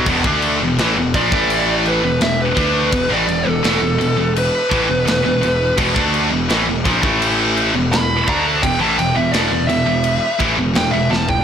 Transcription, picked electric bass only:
\new Staff \with { instrumentName = "Picked electric bass" } { \clef bass \time 4/4 \key a \minor \tempo 4 = 84 e,,16 d,8 e,,16 a,,16 e,,16 ais,,16 a,,4 e,,16 e,,8 d,8 | e,,16 a,,16 e,,16 e,,16 e,,16 e,,16 e,,16 e,,8 r16 a,,16 e,,16 e,,16 e,,16 e,,8 | e,,16 d,8 e,,16 a,,16 e,,16 ais,,16 a,,4 e,,16 e,,8 d,8 | e,,16 a,,16 e,,16 e,,16 e,,16 e,,16 e,,16 e,,8 r16 a,,16 e,,16 e,,16 e,,16 e,,8 | }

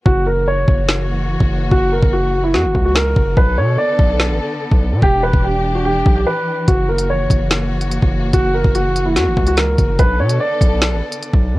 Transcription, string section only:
\new Staff \with { instrumentName = "String section" } { \time 4/4 \key fis \phrygian \tempo 4 = 145 << { <ais fis'>1~ | <ais fis'>1 | <b a'>1 | <d' g'>1 |
<ais fis'>1~ | <ais fis'>1 | <b a'>1 | } \\ { e1~ | e1 | d1 | e1~ |
e1~ | e1 | d1 | } >> }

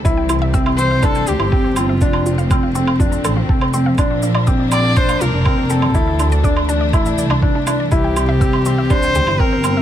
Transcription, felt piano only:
\new Staff \with { instrumentName = "Felt piano" } { \time 4/4 \key c \mixolydian \tempo 4 = 122 e'4 c'8 c'8 d'4 c'8 c'8 | d'4 c'8 c'8 d'4 c'8 c'8 | d'4 c'8 c'8 d'4 c'8 c'8 | e'4 d'8 d'8 e'4 d'8 d'8 |
e'4 c'8 c'8 d'4 c'8 c'8 | }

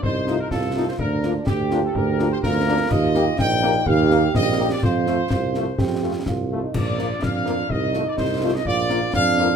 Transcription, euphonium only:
\new Staff \with { instrumentName = "Euphonium" } { \time 2/4 \key bes \major \tempo 4 = 125 ees'4 f'4 | d'4 g'4~ | g'4 f'4~ | f'4 ees'4 |
g'2 | f'4 f'4 | g'4 f'8. ees'16 | r4 d'4 |
ees'2 | f'4 d'4 | }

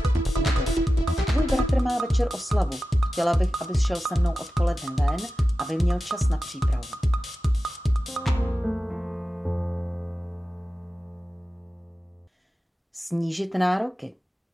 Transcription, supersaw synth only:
\new Staff \with { instrumentName = "Supersaw synth" } { \time 4/4 \key e \minor \tempo 4 = 146 b'16 e'16 r16 e'16 e'16 b'16 e'16 e'16 r16 e'16 e'16 g'16 e'16 e'16 e'16 e'16 | r1 | r1 | r1 |
r1 | r1 | r1 | }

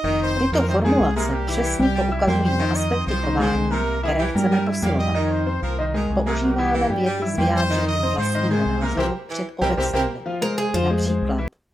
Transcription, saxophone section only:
\new Staff \with { instrumentName = "Saxophone section" } { \clef bass \time 4/4 \key f \minor \tempo 4 = 188 ees4. f4 ees4 c8~ | c4 e4 g4 bes4 | ees4. f4 ees4 c8~ | c4 e4 g4 bes4 |
ees4. f4 ees4 c8~ | c4 e4 g4 bes4 | ees4. f4 ees4 c8~ | c4 e4 g4 bes4 |
r1 | }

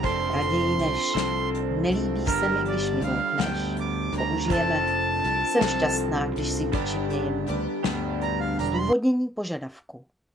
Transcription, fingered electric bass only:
\new Staff \with { instrumentName = "Fingered electric bass" } { \clef bass \time 6/8 \key g \mixolydian \tempo 4. = 54 f,,4 c,16 r16 c,4 c,8 | g,,4 d,16 r16 d,4 d,8 | f,,4 c,16 r16 c,4 c,8 | g,,4 d,16 r16 d,4 e,,8 | }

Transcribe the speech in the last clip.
Raději než nelíbí se mi, když mě bouchneš, použijeme jsem šťastná, když si vůči mě jemný. Zdůvodnění požadavku.